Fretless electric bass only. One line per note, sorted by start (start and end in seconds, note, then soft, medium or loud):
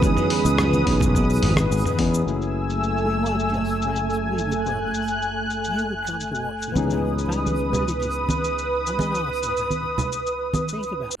0.03 0.14 C#2 loud
0.45 0.82 C#2 medium
0.87 1.39 B1 loud
1.44 1.70 G#1 loud
1.71 1.82 G#1 medium
1.99 2.22 E2 medium
2.27 6.72 F#1 medium
6.76 11.15 C#2 medium